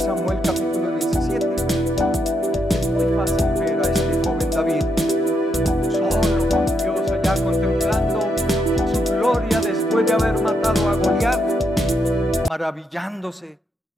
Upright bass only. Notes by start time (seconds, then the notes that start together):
0.44 E2
1.13 E1
1.57 E1
1.98 D2
2.54 G1
2.71 B1
3.27 E1
3.39 E1
3.84 E1
4.24 D2
4.97 E2
5.54 B1
5.66 E1
6.10 E1
6.51 D2
7.07 G1
7.24 B1
7.80 E1
7.92 E1
8.37 E1
8.77 D2
9.50 E2
10.19 E1
10.63 E1
11.03 D2
11.60 G1
11.77 B1
12.33 E1